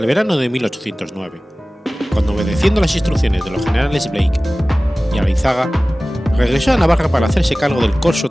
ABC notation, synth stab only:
X:1
M:4/4
L:1/16
Q:"Swing 16ths" 1/4=116
K:Dm
V:1 name="Synth stab"
z16 | [F,Ec] z [F,Ec] z4 [F,Ec] z3 [F,Ec]3 [F,Ed]2 | [F,Ec] z [F,Ec] z4 [F,Ec] z3 [F,Ec]3 [A,Gd]2 | [A,Gc] z [A,Gc] z4 [A,Gc] z3 [A,Gc]3 [A,Gd]2 |]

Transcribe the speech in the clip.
el verano de 1809, cuando obedeciendo las instrucciones de los generales Blake y Areizaga, regresó a Navarra para hacerse cargo del corso